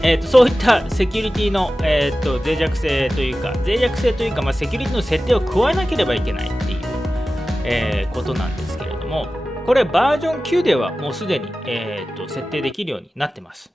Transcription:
Already playing: E4
0.04 G#4, kick, closed hi-hat
0.15 G#4, closed hi-hat
0.26 E1 D#5, open hi-hat
0.37 E1 G#5, snare, closed hi-hat
0.48 G#4, kick, snare, closed hi-hat
0.59 D#5, closed hi-hat
0.70 E2 G#4, open hi-hat
0.81 E1 E5, closed hi-hat
0.92 G#4, kick, closed hi-hat
1.03 B5, closed hi-hat
1.13 E1 E5, open hi-hat
1.24 E1 G#5, closed hi-hat
1.35 G#4, kick, snare, closed hi-hat
1.46 D#6, closed hi-hat
1.57 E1 G#5, open hi-hat
1.68 E1 B4, closed hi-hat
1.79 G#4 B4, kick, closed hi-hat
1.90 G#4, closed hi-hat
2.01 C#2 C#5, open hi-hat
2.12 C#2 G#5, closed hi-hat
2.23 G#4, kick, snare, closed hi-hat
2.34 C#5, closed hi-hat
2.45 G#1 G#4 A#4, open hi-hat
2.56 C#2 E5
2.67 G#4, kick, closed hi-hat
2.78 B5, closed hi-hat
2.89 C#2 E5, open hi-hat
3.00 C#2 G#5, closed hi-hat
3.11 G#4, kick, snare, closed hi-hat
3.22 C#6, closed hi-hat
3.32 C#2 B4 G#5, open hi-hat
3.43 C#2 B4
3.54 G#4, kick, closed hi-hat
3.65 G#4, closed hi-hat
3.76 C#2 C#5, open hi-hat
3.87 C#2 G#5, snare, closed hi-hat
3.98 G#4, kick, snare, closed hi-hat
4.09 C#5, closed hi-hat
4.20 G#1 G#4, open hi-hat
4.31 C#2 E5, closed hi-hat
4.42 G#4, kick, closed hi-hat
4.53 B5, closed hi-hat
4.64 C#2 E5, open hi-hat
4.75 C#2 G#5, closed hi-hat
4.86 G#4, kick, snare, closed hi-hat
4.97 C#6, closed hi-hat
5.08 C#2 G#5, open hi-hat
5.19 C#2 B4
5.30 F#4, kick, closed hi-hat
5.41 F#4, closed hi-hat
5.51 B1 D#5, open hi-hat
5.62 B1 B5, closed hi-hat
5.73 F#4, kick, snare, closed hi-hat
5.84 D#5, closed hi-hat
5.95 F#1 D#4 F#4, open hi-hat
6.06 B1 F#5
6.17 F#4, kick, closed hi-hat
6.28 D#6, closed hi-hat
6.39 B1 F#5, open hi-hat
6.50 B1 B5, closed hi-hat
6.61 F#4, kick, snare, closed hi-hat
6.72 E6, closed hi-hat
6.83 B1 D#4 B5, open hi-hat
6.94 B1 B4
7.05 F#4, kick, closed hi-hat
7.16 F#4, closed hi-hat
7.27 D#2 C#5, kick, open hi-hat
7.38 D#2 F#5, snare, closed hi-hat
7.49 F#4, kick, snare, closed hi-hat
7.59 C#5, closed hi-hat
7.70 D#1 F#4, open hi-hat
7.81 D#2 D#5, closed hi-hat
7.92 F#4, kick, closed hi-hat
8.03 A#5, closed hi-hat
8.14 D#2 C#5, open hi-hat
8.25 D#2 F#4, closed hi-hat
8.36 F#4, kick, snare, closed hi-hat
8.47 F#5, closed hi-hat
8.58 D#2 F#4, open hi-hat
8.69 D#2 C#5
8.80 G#2 D#3 B3 G#4 B4 D#5 D#6, impact
8.91 G#4 G#5
9.02 G#4 B4 G#5
9.13 G#4 G#5
9.24 G#4 D#5 D#6, closed hi-hat
9.35 G#4 B4 G#5
9.45 G#4 A#4 G#5
9.56 G#4 D#5 G#5
9.67 G#4 D#5 D#6
9.78 G#4 G#5 A#5
9.89 G#4 D#5 G#5
10.00 G#4 G#5
10.11 G#4 E5 E6, closed hi-hat
10.22 G#4 G#5 B5
10.33 B4 C#5 G#5 C#6
10.44 G#4 A#4 G#5
10.55 G#4 G#5, closed hi-hat
10.66 G#4 A#4 A#5
10.77 G#4 B4 G#5
10.88 G#4 G#5
10.99 G#4 D#5 D#6, closed hi-hat
11.10 G#4 B4 G#5
11.21 G#4 D#5 D#6
11.32 G#4 D#5 G#5
11.43 G#4 G#5, closed hi-hat
11.54 D#5 A#5 D#6
11.65 G#4 D#5 G#5
11.76 B4 G#5 B5
11.87 G#4 G#5, closed hi-hat
11.97 A#4 A#5 B5
12.08 G#4 G#5
12.19 G#4 A#4 G#5
12.30 E2 E3 G#3 G#4 D#5 E5 E6
12.41 E4 G#4 E5
12.52 E4 D#5 E5, closed hi-hat
12.63 E4 E5 G#5

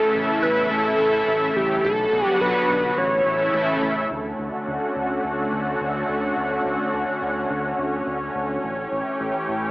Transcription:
Already playing: C#3 E3 A3 E4 A4
0.14 A1
0.43 A1 B4
0.71 A1 A4
0.99 A1
1.27 A1
1.56 A1 G4
1.84 B1 D3 F#3 B3 F#4 A4
2.12 B1
2.25 G4
2.41 B1 B4
2.69 B1
2.97 A1 C#3 E3 A3 E4 C#5
3.26 A1
3.54 A1
3.82 A1
4.10 D2 D3 A3 C#4 F#4
4.39 D2
4.67 D2
4.95 D2
5.24 D2
5.52 D2
5.80 D2
6.09 D2
6.37 D2
6.65 D2
6.94 D2
7.22 D2
7.50 D2
7.78 D2
8.06 D2
8.35 D2
8.63 A1 E3 A3 G4
8.91 A1
9.20 A1
9.48 A1

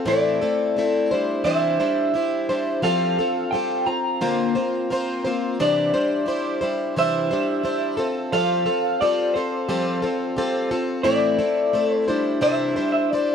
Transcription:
0.05 A2 E3 A3 C4 E4 A4 D5
0.41 A3 C4 E4 A4
0.76 A3 C4 E4 A4
1.11 G3 D4 E4 C5
1.44 C3 E3 G3 D4 E4 C5 E5
1.80 G3 D4 E4 C5
2.14 G3 D4 E4 C5
2.49 G3 D4 E4 C5
2.82 F3 G3 C4 F4 A4 F5
3.19 C4 F4 A4
3.51 G3 C4 F4 G5
3.55 A4
3.86 C4 F4 A#5
4.21 A#2 D3 A#3 C4 F4 C5
4.55 A#3 C4 F4 C5
4.90 A#3 C4 F4 C5
5.25 A#3 C4 F4 C5
5.60 C3 E3 G3 D4 E4 C5 D5
5.93 G3 D4 E4 C5
6.26 G3 D4 E4 C5
6.61 G3 D4 E4 C5
6.96 C3 E3 G3 D4 E4 C5 E5
7.31 G3 D4 E4 C5
7.63 G3 D4 E4 C5
7.97 C4 F4 A4
8.32 F3 G3 C4 F4 A4 F5
8.66 C4 F4 A4
9.01 G3 C4 F4 A4 D5
9.34 C4 F4 A4 C5
9.69 F3 G3 C4 F4 A4
10.02 C4 F4 A4
10.37 G3 C4 F4 A4
10.71 C4 F4 A4
11.03 A2 E3 A3 C4 E4 A4 D5
11.38 A3 C4 E4 A4
11.73 A3 C4 E4 A4
11.93 C5
12.08 G3 D4 E4 C5
12.41 C3 E3 G3 D4 E4 C5 E5
12.76 G3 D4 E4 C5
12.92 E5
13.10 G3 D4 E4 D5
13.14 C5

